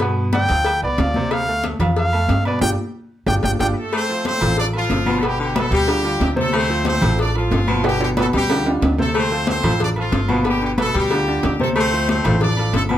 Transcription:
Already playing: upright bass G2
0.00 grand piano B2 B3 B4, cowbell, high conga, low agogo
0.17 high conga
0.33 grand piano D3 D4 D5, trumpet G5, cowbell, high conga, low timbale, low agogo
0.49 upright bass D2, grand piano F3 F4 F5, cowbell, high conga
0.65 cowbell, high conga, low agogo
0.82 upright bass C2, grand piano B3 B4 B5, trumpet D5, high conga
0.98 upright bass D2, grand piano F3 F4 F5, cowbell, high conga, low timbale, low agogo
1.14 grand piano C3 C4 C5, high conga
1.31 trumpet F5, cowbell, high conga, low agogo
1.48 grand piano A3 A4 A5, high conga
1.64 cowbell, high conga, low timbale, low agogo
1.79 upright bass F2, grand piano F3 F4 F5, cowbell, low conga, low agogo
1.96 trumpet F5, cowbell, high conga
2.13 grand piano A3 A4 A5, high conga, low agogo
2.28 upright bass G2, cowbell, high conga, low timbale, low agogo
2.45 grand piano B2 B3 B4, trumpet D5, low agogo
2.61 upright bass G1, grand piano D4 F4 G4, trumpet G5, cowbell, high conga, high timbale
3.26 upright bass G1, grand piano D4 F4 G4, trumpet G5, cowbell, high conga, high timbale
3.43 upright bass G1, grand piano D4 F4 G4, trumpet G5, cowbell, high conga, high timbale
3.59 upright bass G1, grand piano D4 F4 G4, trumpet G5, cowbell, high conga, high timbale
3.73 horn section B3 B4
3.78 horn section A3 A4
3.93 baritone saxophone A3, horn section C4 C5, cowbell, high conga, low agogo
4.09 grand piano F3 F4 A4, high conga
4.25 horn section C4 C5, cowbell, high conga, low timbale, low agogo
4.41 upright bass A1, grand piano F3 F4 A4, cowbell, low conga, low agogo
4.57 horn section D4 D5, cowbell, high conga
4.73 grand piano F3 F4 A4, horn section F3 F4, high conga, low agogo
4.90 upright bass G1, baritone saxophone D3, cowbell, high conga, low timbale, low agogo
5.06 grand piano B2 B3 B4, baritone saxophone F3, high conga, low agogo
5.19 grand piano B2 B3, horn section A3 A4, high conga, low agogo
5.23 horn section G3 G4, grand piano B4, cowbell
5.39 baritone saxophone D3, horn section G3 G4, high conga
5.55 grand piano B2 B3 B4, horn section A3 A4, cowbell, high conga, low timbale, low agogo
5.71 upright bass D2, baritone saxophone G3, horn section G3 G4, cowbell
5.87 grand piano D3 D4 F4, cowbell, high conga, low agogo
6.04 grand piano D3 D4 F4, high conga
6.20 upright bass D2, cowbell, high conga, low timbale, low agogo
6.36 grand piano C3 C4 C5, horn section A3, high conga
6.40 horn section A4
6.53 baritone saxophone A3, horn section C4 C5, cowbell, low agogo
6.69 grand piano F3 F4 A4, high conga
6.85 horn section C4 C5, cowbell, high conga, low timbale, low agogo
7.01 upright bass A1, grand piano F3 F4 A4, cowbell, low conga, low agogo
7.19 horn section D4 D5, cowbell
7.35 grand piano F3 F4 A4, horn section F3 F4, high conga, low agogo
7.51 upright bass G1, baritone saxophone D3, cowbell, high conga, low timbale, low agogo
7.67 grand piano B2 B3 B4, baritone saxophone F3, high conga, low agogo
7.84 grand piano B2 B3 B4, horn section G3 G4, cowbell, high conga, high timbale, low agogo
8.00 baritone saxophone D3, horn section G3 G4, high conga, high timbale
8.17 grand piano B2 B3 B4, horn section A3 A4, cowbell, high conga, high timbale, low agogo
8.33 upright bass D2, baritone saxophone G3, horn section G3 G4, cowbell, low timbale
8.50 grand piano D3 D4 F4, cowbell, high conga, low timbale, low agogo
8.66 grand piano D3 D4 F4, high conga, low timbale
8.82 upright bass D2, cowbell, high conga, low timbale, low agogo
8.98 grand piano C3 C4 C5, horn section A3 A4, high conga, low timbale
9.14 baritone saxophone A3, horn section C4 C5, cowbell, high conga, low agogo
9.31 grand piano F3 F4 A4, high conga
9.47 horn section C4 C5, cowbell, high conga, low timbale, low agogo
9.63 upright bass A1, grand piano F3 F4 A4, cowbell, low conga, low agogo
9.80 horn section D4 D5, cowbell, high conga, low conga
9.96 grand piano F3 F4 A4, horn section F3 F4, high conga, low agogo
10.12 upright bass G1, baritone saxophone D3, cowbell, high conga, low timbale, low agogo
10.28 grand piano B2 B3 B4, baritone saxophone F3, high conga, low agogo
10.44 grand piano B2 B3 B4, horn section G3 G4, cowbell, high conga, low agogo
10.62 baritone saxophone D3, horn section G3 G4, high conga
10.78 grand piano B2 B3 B4, horn section A3 A4, cowbell, high conga, low timbale, low agogo
10.94 upright bass D2, baritone saxophone G3, horn section G3, cowbell
10.98 horn section G4
11.10 grand piano D3 D4 F4, cowbell, high conga, low agogo
11.27 grand piano D3 D4 F4, high conga
11.43 upright bass D2, cowbell, high conga, low timbale, low agogo
11.60 grand piano C3 C4 C5, horn section A3 A4, high conga
11.76 baritone saxophone A3, horn section C4, cowbell, high conga, low agogo
11.80 horn section C5
11.92 grand piano F3 F4 A4, high conga
12.08 horn section C4 C5, cowbell, high conga, low timbale, low agogo
12.24 upright bass A1, grand piano F3 F4 A4, cowbell, low conga, low agogo
12.41 horn section D4 D5, cowbell, high conga, low conga
12.57 grand piano F3 F4 A4, high conga, low agogo
12.73 upright bass G1, baritone saxophone D3, horn section A3 A4, cowbell, high conga, low timbale, low agogo
12.89 grand piano B2 B3 B4, baritone saxophone F3, horn section G3 G4, high conga, low agogo

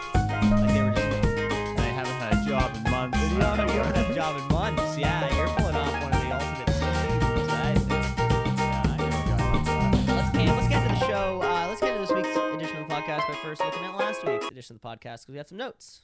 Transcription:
Already playing: cavaquinho F4 G#4 C#5, steel pan F5
0.01 closed hi-hat, shaker
0.13 upright bass G#1, steel pan F#5, kick, closed hi-hat, shaker
0.28 cavaquinho D#4 G#4 C5, shaker
0.33 steel pan F5
0.41 upright bass G#2, cross-stick, closed hi-hat, shaker
0.51 steel pan D#5
0.56 steel pan D#5, closed hi-hat, shaker
0.67 cavaquinho D#4 G#4 D#5, steel pan D#5, kick, closed hi-hat, shaker
0.74 steel pan D#5
0.82 steel pan D#5
0.90 steel pan D#5
0.96 upright bass G#1, cavaquinho D#4 G#4 C5, alto saxophone C5, cross-stick, closed hi-hat, shaker
1.11 cross-stick, closed hi-hat, shaker
1.23 alto saxophone A#4, kick, closed hi-hat, shaker
1.37 cavaquinho D#4 G#4 C5
1.49 cavaquinho D#4 G#4 C5, alto saxophone G#4, cross-stick, closed hi-hat, shaker
1.66 closed hi-hat
1.77 cavaquinho D#4 G#4 C5, alto saxophone F#4, kick, closed hi-hat, shaker
1.92 shaker
2.04 cavaquinho D#4 G#4 C5, closed hi-hat, shaker
2.20 closed hi-hat, shaker
2.31 upright bass C#2, steel pan F5, kick, closed hi-hat, shaker
2.46 cavaquinho F4 G#4 C#5, shaker
2.58 upright bass C#3, steel pan G5, cross-stick, closed hi-hat
2.74 closed hi-hat, shaker
2.85 cavaquinho F4 G#4 C#5, steel pan G#5, kick, closed hi-hat, shaker
3.13 upright bass C#2, cavaquinho F4 G#4 C#5, steel pan G5, closed hi-hat, shaker
3.29 closed hi-hat, shaker
3.41 steel pan F5, kick, closed hi-hat, shaker
3.54 cavaquinho F4 G#4 D#5
3.59 steel pan D#5
3.67 cavaquinho F4 G#4 A#4, cross-stick, closed hi-hat, shaker
3.77 steel pan C#5
3.83 steel pan C#5, closed hi-hat
3.93 cavaquinho F4 G#4 C#5, steel pan C#5, kick, closed hi-hat, shaker
4.01 steel pan C#5
4.09 steel pan C#5, shaker
4.17 cavaquinho F4, steel pan C#5
4.21 cavaquinho G#4 C#5, closed hi-hat, shaker
4.38 closed hi-hat, shaker
4.50 upright bass D#2, kick, closed hi-hat, shaker
4.63 cavaquinho D#4 G#4 A#4, shaker
4.77 upright bass D#3, steel pan D#5, cross-stick, closed hi-hat, shaker
4.92 closed hi-hat, shaker
5.03 cavaquinho D#4 G#4 A#4, steel pan F5, kick, closed hi-hat, shaker
5.18 steel pan C#5, shaker
5.29 upright bass D#2, cavaquinho D#4 G#4 C#5, cross-stick, closed hi-hat, shaker
5.38 steel pan D#5
5.46 cross-stick, closed hi-hat, shaker
5.57 upright bass D#2, steel pan G5, kick, closed hi-hat, shaker
5.72 cavaquinho D#4 G4 A#4, steel pan F5, shaker
5.84 cavaquinho D#4 G4 A#4, cross-stick, closed hi-hat, shaker
5.94 steel pan G#5
6.01 closed hi-hat
6.12 cavaquinho D#4 G4 A#4, steel pan G5, kick, closed hi-hat, shaker
6.31 steel pan F5
6.40 cavaquinho D#4 G4 A#4, closed hi-hat, shaker
6.55 closed hi-hat
6.67 upright bass D#2, alto saxophone C#5, kick, crash, shaker
6.81 cavaquinho D#4 G4 A#4, cross-stick
6.86 alto saxophone C5
6.93 cavaquinho D#4 G4 A#4, closed hi-hat, shaker
7.04 alto saxophone A#4
7.09 upright bass A#1, closed hi-hat, shaker
7.20 cavaquinho D#4 G4 A#4, kick, closed hi-hat, shaker
7.36 upright bass D#2, cross-stick
7.48 cavaquinho D#4 G4 A#4, closed hi-hat, shaker
7.63 upright bass C2, closed hi-hat, shaker
7.75 kick, closed hi-hat, shaker
7.90 cavaquinho D#4 G4 A#4, cross-stick
8.02 closed hi-hat, shaker
8.17 upright bass A#1, cavaquinho D#4 G4 A#4, closed hi-hat
8.29 cavaquinho D#4 G4 A#4, kick, closed hi-hat, shaker
8.45 upright bass C2, cross-stick
8.56 cavaquinho D#4 G4 A#4, closed hi-hat, shaker
8.72 closed hi-hat
8.83 upright bass D#2, kick, closed hi-hat, shaker
8.98 cavaquinho D#4 G4 A#4, cross-stick
9.11 cavaquinho D#4 G4 C#5, closed hi-hat, shaker
9.25 upright bass A#1, closed hi-hat, shaker
9.37 cavaquinho D#4 G4 C5, kick, closed hi-hat, shaker
9.53 upright bass D#2, cross-stick
9.64 cavaquinho D#4 G4 A#4, closed hi-hat, shaker
9.79 upright bass C2, closed hi-hat, shaker
9.92 kick, snare, shaker
10.07 cavaquinho D#4 G4 A#4, snare
10.20 shaker
10.34 upright bass A#1, cavaquinho D#4 G4 A#4, high tom
10.47 cavaquinho D#4 G4 A#4, kick, mid tom, shaker
10.62 upright bass A#1
10.73 cavaquinho D#4 G4 A#4, floor tom, shaker
10.89 floor tom
11.01 steel pan C5 G5
11.15 cavaquinho D#4 G#4 C5
11.41 cavaquinho D#4 G#4 C5, steel pan G#4 F5
11.55 cavaquinho D#4 G#4 C5
11.82 cavaquinho D#4 G#4 C5, steel pan G4 D#5
12.09 steel pan D#4 C5
12.24 cavaquinho D#4 G#4 C5
12.34 cavaquinho D#4 G#4 C5, steel pan D#4 C5
12.63 cavaquinho D#4 G#4 C5
12.90 cavaquinho D#4 G#4 C5
13.18 steel pan E5 C6
13.32 cavaquinho E4 G#4 C#5
13.59 cavaquinho E4 G#4 C#5, steel pan C#5 A#5
13.72 cavaquinho E4 G#4 C#5
13.99 cavaquinho E4 G#4 C#5, steel pan C5 G#5
14.27 steel pan G#4 E5
14.41 cavaquinho E4 G#4 C#5

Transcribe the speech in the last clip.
Like they were just. and, and I haven't had a job in months. You, know you haven't had a job in months. Yeah, you're pulling off one of the ultimate schemes, I think. yeah, I knew a guy like that. Let's Cam. Let's get into the show. Uh, let's get into this week's edition of the podcast by first looking at last week's edition of the podcast because we have some notes.